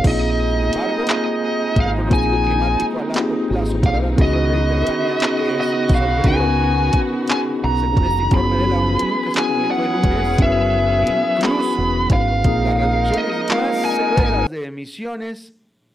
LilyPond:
<<
  \new Staff \with { instrumentName = "Lead electric guitar" } { \time 6/8 \key bes \phrygian \tempo 4. = 58 ees''4. ees''4 f''8 | aes''4 r4. f''8 | ees''4. ees''8 ees''8 f''8 | aes''4 r8 aes''8 bes''4 |
ces'''4. aes''8 ges''4 | fes''4. ces'''4 f''8~ | f''4 ees''8 f''8 aes''8 aes''8 | }
  \new Staff \with { instrumentName = "Tine electric piano" } { \time 6/8 \key bes \phrygian << { des''16 r2 r8. | r2. | r2. | r2. |
r2. | r2. | r2. | } \\ { <bes c' ees' f' aes'>4 r8 <bes c' ees' f' aes'>4 r8 | <bes c' ees' f' aes'>4 r8 <bes c' ees' f' g' aes'>4 r8 | <ces' des' ees' ges' aes'>4 r8 <ces' des' ees' ges' aes'>4 r8 | <ces' des' ees' ges' bes' ces''>4 r8 <ces' des' ees' ges' aes'>4 r8 |
<ces' des' fes' ges' aes'>4 r8 <ces' des' fes' ges' aes'>4 r8 | <ces' des' fes' ges' bes' ces''>4 r8 <ces' des' fes' ges' aes'>4 r8 | <bes c' ees' f' aes'>4 r8 <bes c' ees' f' bes'>4 r8 | } >> }
  \new Staff \with { instrumentName = "Horn section" } { \time 6/8 \key bes \phrygian <c aes ees'>2.~ | <c aes ees'>2~ <c aes ees'>8 r8 | <ees ces' ges'>2.~ | <ees ces' ges'>2~ <ees ces' ges'>8 r8 |
r4. <fes des' aes'>4.~ | <fes des' aes'>2~ <fes des' aes'>8 r8 | <f ees' bes'>2. | }
  \new Staff \with { instrumentName = "String section" } { \time 6/8 \key bes \phrygian << { <aes ees'>2.~ | <aes ees'>2. | <des ces' ges'>2.~ | <des ces' ges'>2. |
<fes ges ces''>2.~ | <fes ges ces''>2. | <aes ees'>2. | } \\ { bes2. | c'2. | r2. | r2. |
aes'2. | ges'2. | bes2. | } >> }
  \new Staff \with { instrumentName = "Fingered electric bass" } { \clef bass \time 6/8 \key bes \phrygian bes,,4 r4. aes,,8 | bes,,4 r4 aes,,8 ces,8 | des,4 r4. ces,8 | des,4 r4 ces,8 f,,8 |
ges,,4 r4. fes,,8 | ges,,4 r4 fes,,8 aes,,8 | bes,,4 r4. aes,,8 | }
  \new DrumStaff \with { instrumentName = "Drums" } \drummode { \time 6/8 <cymc hh bd>4 hh8 <hc hh>4 <hh bd>8 | <hh bd>4 hh8 <hc hh>4 <hh bd>8 | <hh bd>4 hh8 <hc hh>4 <hh bd>8 | <hh bd>4 <hh bd>8 <hc hh>4 <hh bd>8 |
<hh bd>4 hh8 <hc hh>4 <hh bd>8 | <hh bd>4 hh8 <hc hh>4 <hh bd>8 | <hh bd>4 hh8 <hc hh>4 <hh bd>8 | }
>>